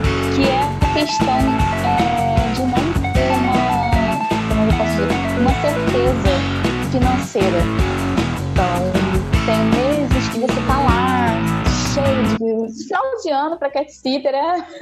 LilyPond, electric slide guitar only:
\new Staff \with { instrumentName = "Electric slide guitar" } { \time 4/4 \key fis \minor \tempo 4 = 155 a'4. r8 \tuplet 3/2 { a''8 e''8 a''8 a''8 e''8 a''8 } | \tuplet 3/2 { a''8 e''8 a''8 } fis''2 \tuplet 3/2 { r4 fis''8 } | \tuplet 3/2 { e''8 a''8 fis''8 e''8 a''8 fis''8 e''8 a''8 a''8 } r4 | \tuplet 3/2 { fis''8 e''8 b'8 fis''8 e''8 b'8 fis''8 e''8 b'8 } fis'8 r8 |
r1 | r1 | r1 | r1 | }